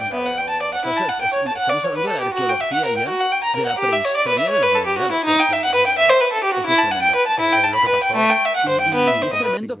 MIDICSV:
0, 0, Header, 1, 2, 480
1, 0, Start_track
1, 0, Tempo, 490196
1, 835, Time_signature, 6, 3, 24, 8
1, 1790, Tempo, 511073
1, 2750, Tempo, 475813
1, 4670, Tempo, 502934
1, 5630, Tempo, 470588
1, 7550, Tempo, 515907
1, 9345, End_track
2, 0, Start_track
2, 0, Title_t, "Violin"
2, 0, Program_c, 0, 40
2, 12, Note_on_c, 0, 79, 55
2, 122, Note_off_c, 0, 79, 0
2, 134, Note_on_c, 0, 59, 59
2, 244, Note_off_c, 0, 59, 0
2, 251, Note_on_c, 0, 78, 72
2, 365, Note_off_c, 0, 78, 0
2, 366, Note_on_c, 0, 79, 59
2, 482, Note_off_c, 0, 79, 0
2, 487, Note_on_c, 0, 81, 68
2, 599, Note_off_c, 0, 81, 0
2, 611, Note_on_c, 0, 74, 57
2, 720, Note_off_c, 0, 74, 0
2, 726, Note_on_c, 0, 78, 62
2, 835, Note_on_c, 0, 64, 61
2, 838, Note_off_c, 0, 78, 0
2, 950, Note_on_c, 0, 81, 69
2, 952, Note_off_c, 0, 64, 0
2, 1064, Note_on_c, 0, 78, 63
2, 1071, Note_off_c, 0, 81, 0
2, 1188, Note_off_c, 0, 78, 0
2, 1189, Note_on_c, 0, 79, 63
2, 1307, Note_off_c, 0, 79, 0
2, 1308, Note_on_c, 0, 73, 61
2, 1426, Note_off_c, 0, 73, 0
2, 1449, Note_on_c, 0, 81, 53
2, 1541, Note_on_c, 0, 78, 76
2, 1557, Note_off_c, 0, 81, 0
2, 1662, Note_off_c, 0, 78, 0
2, 1662, Note_on_c, 0, 74, 68
2, 1787, Note_off_c, 0, 74, 0
2, 1801, Note_on_c, 0, 73, 60
2, 1915, Note_off_c, 0, 73, 0
2, 1923, Note_on_c, 0, 71, 65
2, 2028, Note_on_c, 0, 69, 64
2, 2037, Note_off_c, 0, 71, 0
2, 2146, Note_on_c, 0, 67, 59
2, 2152, Note_off_c, 0, 69, 0
2, 2263, Note_on_c, 0, 66, 79
2, 2273, Note_off_c, 0, 67, 0
2, 2392, Note_off_c, 0, 66, 0
2, 2414, Note_on_c, 0, 79, 64
2, 2520, Note_on_c, 0, 76, 69
2, 2527, Note_off_c, 0, 79, 0
2, 2636, Note_off_c, 0, 76, 0
2, 2641, Note_on_c, 0, 78, 71
2, 2750, Note_off_c, 0, 78, 0
2, 2753, Note_on_c, 0, 70, 66
2, 2871, Note_off_c, 0, 70, 0
2, 2874, Note_on_c, 0, 79, 58
2, 2987, Note_on_c, 0, 66, 69
2, 2991, Note_off_c, 0, 79, 0
2, 3105, Note_on_c, 0, 78, 75
2, 3108, Note_off_c, 0, 66, 0
2, 3224, Note_on_c, 0, 79, 75
2, 3229, Note_off_c, 0, 78, 0
2, 3342, Note_on_c, 0, 82, 73
2, 3349, Note_off_c, 0, 79, 0
2, 3466, Note_off_c, 0, 82, 0
2, 3468, Note_on_c, 0, 70, 66
2, 3567, Note_on_c, 0, 78, 66
2, 3589, Note_off_c, 0, 70, 0
2, 3693, Note_on_c, 0, 67, 86
2, 3698, Note_off_c, 0, 78, 0
2, 3821, Note_off_c, 0, 67, 0
2, 3832, Note_on_c, 0, 76, 71
2, 3952, Note_off_c, 0, 76, 0
2, 3958, Note_on_c, 0, 73, 84
2, 4074, Note_off_c, 0, 73, 0
2, 4080, Note_on_c, 0, 74, 77
2, 4193, Note_off_c, 0, 74, 0
2, 4195, Note_on_c, 0, 71, 78
2, 4304, Note_on_c, 0, 76, 73
2, 4309, Note_off_c, 0, 71, 0
2, 4412, Note_on_c, 0, 73, 85
2, 4422, Note_off_c, 0, 76, 0
2, 4537, Note_off_c, 0, 73, 0
2, 4539, Note_on_c, 0, 71, 86
2, 4665, Note_on_c, 0, 69, 76
2, 4666, Note_off_c, 0, 71, 0
2, 4776, Note_on_c, 0, 67, 78
2, 4788, Note_off_c, 0, 69, 0
2, 4890, Note_on_c, 0, 66, 77
2, 4905, Note_off_c, 0, 67, 0
2, 5017, Note_on_c, 0, 64, 70
2, 5026, Note_off_c, 0, 66, 0
2, 5144, Note_on_c, 0, 63, 97
2, 5152, Note_off_c, 0, 64, 0
2, 5275, Note_off_c, 0, 63, 0
2, 5279, Note_on_c, 0, 79, 84
2, 5401, Note_off_c, 0, 79, 0
2, 5411, Note_on_c, 0, 76, 81
2, 5522, Note_off_c, 0, 76, 0
2, 5526, Note_on_c, 0, 78, 89
2, 5620, Note_on_c, 0, 71, 86
2, 5632, Note_off_c, 0, 78, 0
2, 5741, Note_off_c, 0, 71, 0
2, 5744, Note_on_c, 0, 79, 76
2, 5859, Note_on_c, 0, 76, 100
2, 5862, Note_off_c, 0, 79, 0
2, 5975, Note_on_c, 0, 72, 88
2, 5980, Note_off_c, 0, 76, 0
2, 6086, Note_on_c, 0, 71, 74
2, 6101, Note_off_c, 0, 72, 0
2, 6205, Note_on_c, 0, 69, 84
2, 6216, Note_off_c, 0, 71, 0
2, 6322, Note_on_c, 0, 67, 83
2, 6332, Note_off_c, 0, 69, 0
2, 6422, Note_on_c, 0, 66, 67
2, 6448, Note_off_c, 0, 67, 0
2, 6552, Note_on_c, 0, 64, 89
2, 6556, Note_off_c, 0, 66, 0
2, 6677, Note_on_c, 0, 81, 77
2, 6680, Note_off_c, 0, 64, 0
2, 6803, Note_on_c, 0, 78, 83
2, 6805, Note_off_c, 0, 81, 0
2, 6916, Note_on_c, 0, 79, 81
2, 6929, Note_off_c, 0, 78, 0
2, 7045, Note_off_c, 0, 79, 0
2, 7054, Note_on_c, 0, 71, 78
2, 7173, Note_on_c, 0, 81, 83
2, 7176, Note_off_c, 0, 71, 0
2, 7297, Note_off_c, 0, 81, 0
2, 7300, Note_on_c, 0, 64, 85
2, 7422, Note_off_c, 0, 64, 0
2, 7428, Note_on_c, 0, 79, 93
2, 7543, Note_on_c, 0, 81, 81
2, 7552, Note_off_c, 0, 79, 0
2, 7651, Note_on_c, 0, 83, 83
2, 7664, Note_off_c, 0, 81, 0
2, 7776, Note_on_c, 0, 71, 70
2, 7778, Note_off_c, 0, 83, 0
2, 7904, Note_off_c, 0, 71, 0
2, 7915, Note_on_c, 0, 79, 72
2, 8024, Note_on_c, 0, 57, 89
2, 8037, Note_off_c, 0, 79, 0
2, 8152, Note_off_c, 0, 57, 0
2, 8160, Note_on_c, 0, 79, 75
2, 8282, Note_off_c, 0, 79, 0
2, 8303, Note_on_c, 0, 76, 74
2, 8408, Note_on_c, 0, 78, 71
2, 8412, Note_off_c, 0, 76, 0
2, 8520, Note_off_c, 0, 78, 0
2, 8523, Note_on_c, 0, 72, 74
2, 8635, Note_on_c, 0, 79, 70
2, 8636, Note_off_c, 0, 72, 0
2, 8750, Note_off_c, 0, 79, 0
2, 8761, Note_on_c, 0, 59, 77
2, 8873, Note_off_c, 0, 59, 0
2, 8881, Note_on_c, 0, 76, 67
2, 8995, Note_off_c, 0, 76, 0
2, 9018, Note_on_c, 0, 72, 65
2, 9123, Note_off_c, 0, 72, 0
2, 9124, Note_on_c, 0, 75, 69
2, 9228, Note_on_c, 0, 71, 63
2, 9235, Note_off_c, 0, 75, 0
2, 9345, Note_off_c, 0, 71, 0
2, 9345, End_track
0, 0, End_of_file